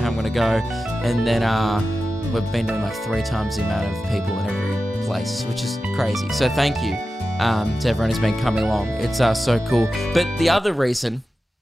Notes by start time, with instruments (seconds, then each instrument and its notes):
Already playing: fingered electric bass D2, steel-string acoustic guitar B2 F#3 B3 D4 F#4, pedal steel guitar F#4, tonewheel organ F#4 B4 D5
0.18 steel-string acoustic guitar B3 D4 F#4
0.41 fingered electric bass B1, steel-string acoustic guitar F#3 B3 D4 F#4, pedal steel guitar A5
0.64 steel-string acoustic guitar B3 D4 F#4
0.70 pedal steel guitar F#5
0.85 fingered electric bass A1, steel-string acoustic guitar A2 E3 A3, tonewheel organ E4 A4 C#5, pedal steel guitar E5
0.90 steel-string acoustic guitar C#4 A4
1.01 pedal steel guitar B4
1.10 steel-string acoustic guitar A3 C#4 A4
1.18 pedal steel guitar A4
1.32 fingered electric bass G1, steel-string acoustic guitar E3 A3 C#4 A4, pedal steel guitar F#4
1.47 pedal steel guitar E4
1.55 steel-string acoustic guitar A3 C#4 A4
1.77 fingered electric bass F#1, steel-string acoustic guitar A2 E3 A3 C#4 A4
2.01 steel-string acoustic guitar A3 C#4 A4
2.22 fingered electric bass G1, steel-string acoustic guitar E3 A3 C#4 A4
2.46 steel-string acoustic guitar A3 C#4 A4
2.67 fingered electric bass A1, steel-string acoustic guitar A2 E3 A3 C#4 A4, pedal steel guitar A4 D5 E5
2.90 steel-string acoustic guitar A3 C#4 A4, pedal steel guitar B4 C#5, muted fingered electric bass stroke
3.13 fingered electric bass C#2, steel-string acoustic guitar E3 A3 C#4 A4, pedal steel guitar E5
3.35 steel-string acoustic guitar A3 C#4 A4, pedal steel guitar A4
3.58 fingered electric bass E2, steel-string acoustic guitar A2 E3 A3 C#4 A4, pedal steel guitar E5
3.81 steel-string acoustic guitar A3 C#4 A4, pedal steel guitar B4
4.03 fingered electric bass F#2, steel-string acoustic guitar E3 A3 C#4 A4, pedal steel guitar E5
4.26 steel-string acoustic guitar A3 C#4 A4, pedal steel guitar A4
4.47 steel-string acoustic guitar G2 D3 G3 B3 D4 G4, fingered electric bass G2, tonewheel organ G4 B4 D5, pedal steel guitar A4 B4 C#5
4.69 steel-string acoustic guitar G3 B3 D4 G4, pedal steel guitar D5
4.73 pedal steel guitar B4
4.93 fingered electric bass A2, steel-string acoustic guitar G3 B3 D4 G4
5.16 steel-string acoustic guitar G3 B3 D4 G4
5.38 steel-string acoustic guitar G2 D3 G3 B3 D4 G4, fingered electric bass B2
5.62 steel-string acoustic guitar G3 B3 D4 G4
5.84 fingered electric bass G2, steel-string acoustic guitar G3 B3 D4 G4, pedal steel guitar B5
6.06 steel-string acoustic guitar G3 B3 D4 G4
6.15 pedal steel guitar D6
6.29 fingered electric bass D2, steel-string acoustic guitar D3 A3 D4 F#4, tonewheel organ F#4 A4 D5, pedal steel guitar B4 D5 B5
6.45 pedal steel guitar A5
6.52 steel-string acoustic guitar A3 D4 F#4, pedal steel guitar A4
6.61 pedal steel guitar F#5
6.75 fingered electric bass E2, steel-string acoustic guitar D3 A3 D4 F#4, pedal steel guitar A5
6.92 pedal steel guitar F#5
6.97 steel-string acoustic guitar A3 D4 F#4, muted fingered electric bass stroke
7.07 pedal steel guitar F#5
7.20 fingered electric bass F#2, steel-string acoustic guitar D3 A3 D4 F#4
7.43 steel-string acoustic guitar A3 D4 F#4
7.65 fingered electric bass D2, steel-string acoustic guitar D3 A3 D4 F#4
7.87 steel-string acoustic guitar A3 D4 F#4
8.10 fingered electric bass A1, steel-string acoustic guitar A2 E3 A3 C#4 E4, tonewheel organ E4 A4 C#5, pedal steel guitar A4 C#5
8.34 steel-string acoustic guitar A3 C#4 E4
8.55 fingered electric bass C#2, steel-string acoustic guitar E3 A3 C#4 E4, pedal steel guitar F#5
8.79 steel-string acoustic guitar A3 C#4 E4, pedal steel guitar E5
9.02 fingered electric bass B1, steel-string acoustic guitar A2 E3 A3 C#4 E4, pedal steel guitar E5
9.25 steel-string acoustic guitar A3 C#4 E4
9.47 fingered electric bass A1, steel-string acoustic guitar E3 A3 C#4
9.51 steel-string acoustic guitar E4
9.69 steel-string acoustic guitar A3 C#4 E4, pedal steel guitar D5
9.92 fingered electric bass G1, steel-string acoustic guitar G2 D3 G3 B3 D4 G4, tonewheel organ D4 G4 B4 D5, clean electric guitar D4 B4, pedal steel guitar B4 C#5
10.13 steel-string acoustic guitar B3 D4 G4, clean electric guitar B4 G5, pedal steel guitar D5
10.17 steel-string acoustic guitar G3
10.37 steel-string acoustic guitar G2 D3 G3 B3 D4 G4